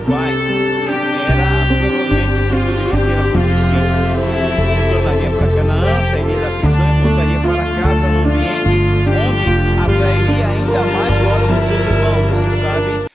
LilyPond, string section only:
\new Staff \with { instrumentName = "String section" } { \time 4/4 \key f \major \tempo 4 = 74 <c' d' g'>1 | <f a' e''>1 | <f a d'>1 | <g bes' a''>1 | }